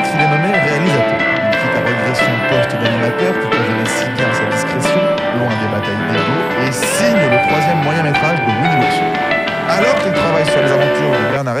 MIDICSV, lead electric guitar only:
0, 0, Header, 1, 2, 480
1, 0, Start_track
1, 0, Tempo, 662691
1, 151, Time_signature, 4, 2, 24, 8
1, 8233, End_track
2, 0, Start_track
2, 0, Title_t, "Lead electric guitar"
2, 0, Program_c, 0, 29
2, 0, Note_on_c, 0, 79, 96
2, 131, Note_off_c, 0, 79, 0
2, 139, Note_on_c, 0, 79, 110
2, 391, Note_on_c, 0, 76, 97
2, 392, Note_off_c, 0, 79, 0
2, 861, Note_off_c, 0, 76, 0
2, 870, Note_on_c, 0, 76, 86
2, 1093, Note_off_c, 0, 76, 0
2, 1107, Note_on_c, 0, 72, 84
2, 1586, Note_on_c, 0, 76, 98
2, 1603, Note_off_c, 0, 72, 0
2, 1763, Note_on_c, 0, 72, 69
2, 1783, Note_off_c, 0, 76, 0
2, 1822, Note_off_c, 0, 72, 0
2, 1822, Note_on_c, 0, 74, 87
2, 1888, Note_off_c, 0, 74, 0
2, 2065, Note_on_c, 0, 69, 94
2, 2545, Note_off_c, 0, 69, 0
2, 2548, Note_on_c, 0, 71, 75
2, 2790, Note_off_c, 0, 71, 0
2, 2798, Note_on_c, 0, 71, 76
2, 3033, Note_off_c, 0, 71, 0
2, 3035, Note_on_c, 0, 72, 74
2, 3514, Note_on_c, 0, 74, 71
2, 3527, Note_off_c, 0, 72, 0
2, 3846, Note_off_c, 0, 74, 0
2, 4454, Note_on_c, 0, 71, 79
2, 4943, Note_on_c, 0, 74, 93
2, 4956, Note_off_c, 0, 71, 0
2, 5300, Note_on_c, 0, 79, 83
2, 5317, Note_off_c, 0, 74, 0
2, 5890, Note_off_c, 0, 79, 0
2, 5899, Note_on_c, 0, 79, 101
2, 6263, Note_off_c, 0, 79, 0
2, 6266, Note_on_c, 0, 78, 102
2, 6744, Note_on_c, 0, 76, 92
2, 6762, Note_off_c, 0, 78, 0
2, 7110, Note_off_c, 0, 76, 0
2, 7113, Note_on_c, 0, 74, 84
2, 7583, Note_off_c, 0, 74, 0
2, 7592, Note_on_c, 0, 74, 84
2, 7823, Note_off_c, 0, 74, 0
2, 7832, Note_on_c, 0, 74, 92
2, 8072, Note_on_c, 0, 71, 86
2, 8077, Note_off_c, 0, 74, 0
2, 8233, Note_off_c, 0, 71, 0
2, 8233, End_track
0, 0, End_of_file